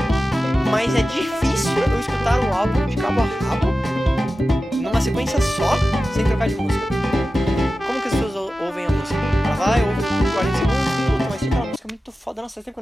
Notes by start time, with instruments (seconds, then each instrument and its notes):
Already playing: trumpet G4
0.00 high conga
0.09 fingered electric bass C2, nylon-string guitar E4, clean electric guitar E4, trumpet G4, kick
0.31 fingered electric bass C3, clean electric guitar E4, trumpet E4, cross-stick, closed hi-hat, high conga, low conga, low agogo
0.44 nylon-string guitar C4, clean electric guitar C5
0.54 clean electric guitar E4, trumpet F#4, kick
0.65 nylon-string guitar C4, clean electric guitar E5, cross-stick, high conga, low agogo
0.76 trumpet E4, closed hi-hat, low conga
0.87 fingered electric bass C3, nylon-string guitar D4, clean electric guitar G4, high conga
0.97 nylon-string guitar E4, clean electric guitar E4, kick, cross-stick, high conga, low conga, low agogo
1.10 clean electric guitar C5
1.20 nylon-string guitar D4, clean electric guitar E4, closed hi-hat
1.32 clean electric guitar E5
1.42 fingered electric bass C2, nylon-string guitar C4, clean electric guitar E4, trumpet A4, kick, cross-stick, low agogo
1.55 clean electric guitar G4, high conga
1.63 fingered electric bass C3, nylon-string guitar C4, clean electric guitar E4, trumpet G4, closed hi-hat, low conga
1.76 clean electric guitar C5, cross-stick, low conga, low agogo
1.86 fingered electric bass G1, nylon-string guitar D4, clean electric guitar G4, kick
2.08 fingered electric bass G1, trumpet G4, cross-stick, closed hi-hat, low conga, low agogo
2.20 nylon-string guitar B3, clean electric guitar B4
2.31 clean electric guitar G4, kick
2.42 nylon-string guitar B3, clean electric guitar G5, cross-stick, high conga, low agogo
2.52 trumpet E4, closed hi-hat
2.64 fingered electric bass B1, nylon-string guitar D4, clean electric guitar A4, high conga
2.74 trumpet D4, nylon-string guitar E4, clean electric guitar G4, kick, cross-stick, low conga, low agogo
2.88 clean electric guitar B4
2.96 nylon-string guitar D4, trumpet F#4, clean electric guitar G4, closed hi-hat
3.09 fingered electric bass G2, clean electric guitar G5
3.18 nylon-string guitar B3, clean electric guitar G4, trumpet G4, kick, cross-stick, low agogo
3.31 clean electric guitar A4
3.40 fingered electric bass B1, nylon-string guitar B3, clean electric guitar G4, trumpet A4, closed hi-hat, low conga
3.51 clean electric guitar B4, cross-stick, high conga, low agogo
3.61 fingered electric bass C2, clean electric guitar E4, nylon-string guitar E4, trumpet C5, kick
3.84 fingered electric bass C3, muted clean electric guitar stroke, cross-stick, closed hi-hat, low conga, low agogo
3.96 nylon-string guitar C4, clean electric guitar C5
4.06 clean electric guitar E4, kick
4.17 nylon-string guitar C4, clean electric guitar G5, cross-stick, high conga, low agogo
4.28 closed hi-hat, low conga
4.39 fingered electric bass C3, nylon-string guitar D4, clean electric guitar G4, high conga
4.49 nylon-string guitar E4, clean electric guitar E4, kick, cross-stick, low conga, low agogo
4.62 clean electric guitar C5
4.72 clean electric guitar C4, nylon-string guitar D4, closed hi-hat
4.84 clean electric guitar E5
4.93 fingered electric bass C2, nylon-string guitar C4, clean electric guitar E4, kick, cross-stick, low agogo
5.06 clean electric guitar G4
5.14 fingered electric bass D2, nylon-string guitar C4, clean electric guitar E4, closed hi-hat, low conga
5.26 clean electric guitar C5, cross-stick, high conga, low agogo
5.37 fingered electric bass G1, nylon-string guitar D4, clean electric guitar G4, trumpet D5, kick
5.58 fingered electric bass G1, clean electric guitar G4, trumpet D5, cross-stick, closed hi-hat, low conga, low agogo
5.71 nylon-string guitar B3, clean electric guitar B4
5.82 clean electric guitar G4, kick
5.92 nylon-string guitar B3, clean electric guitar G5, cross-stick, high conga, low agogo
6.02 trumpet B4, closed hi-hat, low conga
6.15 fingered electric bass B1, nylon-string guitar D4, clean electric guitar A4, high conga
6.25 clean electric guitar G4, muted nylon-string guitar stroke, kick, cross-stick, low conga, low agogo
6.38 clean electric guitar B4
6.46 nylon-string guitar D4, clean electric guitar G4, closed hi-hat
6.59 fingered electric bass G2, clean electric guitar G5
6.68 nylon-string guitar B3, clean electric guitar G4, trumpet A4, kick, cross-stick, low agogo
6.82 clean electric guitar A4
6.90 fingered electric bass B1, nylon-string guitar B3, trumpet G4, clean electric guitar G4, closed hi-hat, low conga
7.03 clean electric guitar B4, cross-stick, high conga, low agogo
7.12 fingered electric bass C2, nylon-string guitar G3 C4 E4, clean electric guitar E4 G4 C5, kick, snare, low conga, low agogo
7.34 fingered electric bass C2, nylon-string guitar G3 C4 E4, clean electric guitar E4 G4 C5, kick, snare, low conga, low agogo
7.46 fingered electric bass C2, nylon-string guitar G3 C4 E4, clean electric guitar E4 G4 C5, kick, snare, low conga, low agogo
7.56 fingered electric bass C2, nylon-string guitar G3 C4 E4, clean electric guitar E4 G4 C5, trumpet A4, kick, snare, low conga, low agogo
7.80 trumpet G4
8.11 fingered electric bass C2, nylon-string guitar G3 C4 E4, clean electric guitar E4 G4 C5, kick, snare, low conga, low agogo
8.47 trumpet E4
8.69 trumpet D4
8.88 fingered electric bass G1, nylon-string guitar D4, clean electric guitar G4, tonewheel organ G5 A5 B5, kick, crash
9.10 fingered electric bass G1, trumpet D4, clean electric guitar G4, cross-stick, closed hi-hat, low conga, low agogo
9.22 nylon-string guitar B3, clean electric guitar B4
9.33 clean electric guitar G4, kick
9.44 nylon-string guitar B3, clean electric guitar G5, cross-stick, high conga, low agogo
9.55 trumpet C4, closed hi-hat
9.65 fingered electric bass B1, nylon-string guitar D4, clean electric guitar A4, high conga
9.71 trumpet C4
9.76 trumpet B3, nylon-string guitar E4, clean electric guitar G4, kick, cross-stick, low conga, low agogo
9.90 clean electric guitar B4
9.97 nylon-string guitar D4, clean electric guitar G4, closed hi-hat
10.02 trumpet D4
10.10 fingered electric bass G2, clean electric guitar G5
10.19 nylon-string guitar B3, clean electric guitar G4, kick, cross-stick, low agogo
10.24 trumpet E4
10.33 clean electric guitar A4
10.41 fingered electric bass B1, nylon-string guitar B3, clean electric guitar G4, closed hi-hat, low conga
10.46 trumpet F#4
10.54 clean electric guitar B4, cross-stick, high conga, low agogo
10.62 fingered electric bass C2, nylon-string guitar E4, clean electric guitar E4, tonewheel organ C6, kick
10.66 trumpet G4, tonewheel organ E5
10.86 fingered electric bass C3, muted clean electric guitar stroke, cross-stick, closed hi-hat, low conga, low agogo
10.98 nylon-string guitar C4, clean electric guitar C5
11.08 clean electric guitar E4, kick
11.19 nylon-string guitar C4, clean electric guitar E5, cross-stick, high conga, low agogo
11.29 closed hi-hat, low conga
11.42 fingered electric bass C3, nylon-string guitar D4, clean electric guitar G4
11.51 nylon-string guitar E4, clean electric guitar E4, kick, cross-stick, low conga, low agogo
11.64 clean electric guitar C5